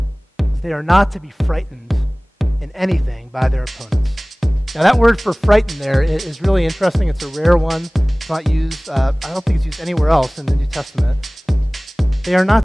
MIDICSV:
0, 0, Header, 1, 2, 480
1, 0, Start_track
1, 0, Tempo, 504202
1, 1336, Time_signature, 4, 2, 24, 8
1, 12024, End_track
2, 0, Start_track
2, 0, Title_t, "Drums"
2, 375, Note_on_c, 9, 36, 106
2, 470, Note_off_c, 9, 36, 0
2, 855, Note_on_c, 9, 36, 99
2, 950, Note_off_c, 9, 36, 0
2, 1334, Note_on_c, 9, 36, 106
2, 1430, Note_off_c, 9, 36, 0
2, 1814, Note_on_c, 9, 36, 113
2, 1909, Note_off_c, 9, 36, 0
2, 2294, Note_on_c, 9, 36, 111
2, 2389, Note_off_c, 9, 36, 0
2, 2775, Note_on_c, 9, 36, 106
2, 2870, Note_off_c, 9, 36, 0
2, 3255, Note_on_c, 9, 36, 115
2, 3255, Note_on_c, 9, 82, 31
2, 3350, Note_off_c, 9, 36, 0
2, 3350, Note_off_c, 9, 82, 0
2, 3494, Note_on_c, 9, 46, 83
2, 3494, Note_on_c, 9, 82, 71
2, 3589, Note_off_c, 9, 46, 0
2, 3589, Note_off_c, 9, 82, 0
2, 3620, Note_on_c, 9, 82, 39
2, 3715, Note_off_c, 9, 82, 0
2, 3735, Note_on_c, 9, 36, 118
2, 3735, Note_on_c, 9, 82, 30
2, 3830, Note_off_c, 9, 36, 0
2, 3830, Note_off_c, 9, 82, 0
2, 3861, Note_on_c, 9, 46, 33
2, 3956, Note_off_c, 9, 46, 0
2, 3975, Note_on_c, 9, 46, 70
2, 3975, Note_on_c, 9, 82, 72
2, 4070, Note_off_c, 9, 46, 0
2, 4070, Note_off_c, 9, 82, 0
2, 4100, Note_on_c, 9, 82, 40
2, 4195, Note_off_c, 9, 82, 0
2, 4214, Note_on_c, 9, 82, 31
2, 4215, Note_on_c, 9, 36, 115
2, 4310, Note_off_c, 9, 36, 0
2, 4310, Note_off_c, 9, 82, 0
2, 4454, Note_on_c, 9, 46, 83
2, 4454, Note_on_c, 9, 82, 73
2, 4549, Note_off_c, 9, 46, 0
2, 4549, Note_off_c, 9, 82, 0
2, 4581, Note_on_c, 9, 82, 40
2, 4676, Note_off_c, 9, 82, 0
2, 4694, Note_on_c, 9, 82, 30
2, 4695, Note_on_c, 9, 36, 112
2, 4790, Note_off_c, 9, 36, 0
2, 4790, Note_off_c, 9, 82, 0
2, 4935, Note_on_c, 9, 46, 68
2, 4935, Note_on_c, 9, 82, 72
2, 5030, Note_off_c, 9, 46, 0
2, 5030, Note_off_c, 9, 82, 0
2, 5061, Note_on_c, 9, 82, 39
2, 5156, Note_off_c, 9, 82, 0
2, 5175, Note_on_c, 9, 36, 122
2, 5175, Note_on_c, 9, 82, 29
2, 5270, Note_off_c, 9, 36, 0
2, 5270, Note_off_c, 9, 82, 0
2, 5414, Note_on_c, 9, 46, 85
2, 5414, Note_on_c, 9, 82, 71
2, 5510, Note_off_c, 9, 46, 0
2, 5510, Note_off_c, 9, 82, 0
2, 5541, Note_on_c, 9, 82, 38
2, 5637, Note_off_c, 9, 82, 0
2, 5655, Note_on_c, 9, 36, 123
2, 5655, Note_on_c, 9, 82, 31
2, 5750, Note_off_c, 9, 36, 0
2, 5750, Note_off_c, 9, 82, 0
2, 5781, Note_on_c, 9, 46, 32
2, 5876, Note_off_c, 9, 46, 0
2, 5895, Note_on_c, 9, 46, 71
2, 5895, Note_on_c, 9, 82, 71
2, 5990, Note_off_c, 9, 46, 0
2, 5990, Note_off_c, 9, 82, 0
2, 6020, Note_on_c, 9, 82, 41
2, 6116, Note_off_c, 9, 82, 0
2, 6134, Note_on_c, 9, 82, 30
2, 6135, Note_on_c, 9, 36, 121
2, 6229, Note_off_c, 9, 82, 0
2, 6230, Note_off_c, 9, 36, 0
2, 6374, Note_on_c, 9, 46, 89
2, 6374, Note_on_c, 9, 82, 73
2, 6469, Note_off_c, 9, 46, 0
2, 6469, Note_off_c, 9, 82, 0
2, 6500, Note_on_c, 9, 82, 42
2, 6595, Note_off_c, 9, 82, 0
2, 6615, Note_on_c, 9, 36, 114
2, 6615, Note_on_c, 9, 82, 29
2, 6710, Note_off_c, 9, 36, 0
2, 6710, Note_off_c, 9, 82, 0
2, 6854, Note_on_c, 9, 46, 73
2, 6854, Note_on_c, 9, 82, 75
2, 6949, Note_off_c, 9, 46, 0
2, 6949, Note_off_c, 9, 82, 0
2, 6979, Note_on_c, 9, 82, 41
2, 7074, Note_off_c, 9, 82, 0
2, 7092, Note_on_c, 9, 82, 29
2, 7095, Note_on_c, 9, 36, 124
2, 7188, Note_off_c, 9, 82, 0
2, 7190, Note_off_c, 9, 36, 0
2, 7334, Note_on_c, 9, 46, 85
2, 7334, Note_on_c, 9, 82, 68
2, 7429, Note_off_c, 9, 46, 0
2, 7429, Note_off_c, 9, 82, 0
2, 7459, Note_on_c, 9, 82, 40
2, 7554, Note_off_c, 9, 82, 0
2, 7574, Note_on_c, 9, 82, 31
2, 7575, Note_on_c, 9, 36, 127
2, 7670, Note_off_c, 9, 36, 0
2, 7670, Note_off_c, 9, 82, 0
2, 7700, Note_on_c, 9, 46, 32
2, 7795, Note_off_c, 9, 46, 0
2, 7815, Note_on_c, 9, 46, 74
2, 7815, Note_on_c, 9, 82, 67
2, 7910, Note_off_c, 9, 46, 0
2, 7910, Note_off_c, 9, 82, 0
2, 7940, Note_on_c, 9, 82, 39
2, 8035, Note_off_c, 9, 82, 0
2, 8055, Note_on_c, 9, 36, 127
2, 8055, Note_on_c, 9, 82, 30
2, 8150, Note_off_c, 9, 36, 0
2, 8150, Note_off_c, 9, 82, 0
2, 8294, Note_on_c, 9, 46, 88
2, 8294, Note_on_c, 9, 82, 71
2, 8389, Note_off_c, 9, 46, 0
2, 8389, Note_off_c, 9, 82, 0
2, 8421, Note_on_c, 9, 82, 41
2, 8516, Note_off_c, 9, 82, 0
2, 8534, Note_on_c, 9, 82, 29
2, 8535, Note_on_c, 9, 36, 119
2, 8630, Note_off_c, 9, 36, 0
2, 8630, Note_off_c, 9, 82, 0
2, 8774, Note_on_c, 9, 46, 73
2, 8774, Note_on_c, 9, 82, 73
2, 8870, Note_off_c, 9, 46, 0
2, 8870, Note_off_c, 9, 82, 0
2, 8901, Note_on_c, 9, 82, 39
2, 8996, Note_off_c, 9, 82, 0
2, 9015, Note_on_c, 9, 36, 120
2, 9015, Note_on_c, 9, 82, 28
2, 9110, Note_off_c, 9, 36, 0
2, 9111, Note_off_c, 9, 82, 0
2, 9255, Note_on_c, 9, 46, 82
2, 9255, Note_on_c, 9, 82, 66
2, 9350, Note_off_c, 9, 46, 0
2, 9350, Note_off_c, 9, 82, 0
2, 9382, Note_on_c, 9, 82, 37
2, 9477, Note_off_c, 9, 82, 0
2, 9495, Note_on_c, 9, 36, 127
2, 9495, Note_on_c, 9, 82, 28
2, 9590, Note_off_c, 9, 36, 0
2, 9590, Note_off_c, 9, 82, 0
2, 9622, Note_on_c, 9, 46, 31
2, 9717, Note_off_c, 9, 46, 0
2, 9736, Note_on_c, 9, 46, 74
2, 9736, Note_on_c, 9, 82, 69
2, 9831, Note_off_c, 9, 46, 0
2, 9831, Note_off_c, 9, 82, 0
2, 9862, Note_on_c, 9, 82, 38
2, 9957, Note_off_c, 9, 82, 0
2, 9975, Note_on_c, 9, 36, 117
2, 9976, Note_on_c, 9, 82, 29
2, 10071, Note_off_c, 9, 36, 0
2, 10072, Note_off_c, 9, 82, 0
2, 10216, Note_on_c, 9, 46, 91
2, 10216, Note_on_c, 9, 82, 69
2, 10311, Note_off_c, 9, 46, 0
2, 10311, Note_off_c, 9, 82, 0
2, 10340, Note_on_c, 9, 82, 39
2, 10436, Note_off_c, 9, 82, 0
2, 10456, Note_on_c, 9, 36, 120
2, 10456, Note_on_c, 9, 82, 28
2, 10551, Note_off_c, 9, 36, 0
2, 10551, Note_off_c, 9, 82, 0
2, 10696, Note_on_c, 9, 46, 74
2, 10696, Note_on_c, 9, 82, 67
2, 10791, Note_off_c, 9, 46, 0
2, 10791, Note_off_c, 9, 82, 0
2, 10822, Note_on_c, 9, 82, 36
2, 10917, Note_off_c, 9, 82, 0
2, 10936, Note_on_c, 9, 36, 122
2, 10936, Note_on_c, 9, 82, 28
2, 11031, Note_off_c, 9, 36, 0
2, 11031, Note_off_c, 9, 82, 0
2, 11176, Note_on_c, 9, 46, 81
2, 11176, Note_on_c, 9, 82, 63
2, 11271, Note_off_c, 9, 46, 0
2, 11271, Note_off_c, 9, 82, 0
2, 11302, Note_on_c, 9, 82, 36
2, 11397, Note_off_c, 9, 82, 0
2, 11416, Note_on_c, 9, 36, 123
2, 11417, Note_on_c, 9, 82, 29
2, 11511, Note_off_c, 9, 36, 0
2, 11512, Note_off_c, 9, 82, 0
2, 11542, Note_on_c, 9, 46, 31
2, 11637, Note_off_c, 9, 46, 0
2, 11656, Note_on_c, 9, 46, 70
2, 11656, Note_on_c, 9, 82, 64
2, 11751, Note_off_c, 9, 46, 0
2, 11751, Note_off_c, 9, 82, 0
2, 11782, Note_on_c, 9, 82, 38
2, 11877, Note_off_c, 9, 82, 0
2, 11895, Note_on_c, 9, 36, 119
2, 11896, Note_on_c, 9, 82, 29
2, 11990, Note_off_c, 9, 36, 0
2, 11991, Note_off_c, 9, 82, 0
2, 12024, End_track
0, 0, End_of_file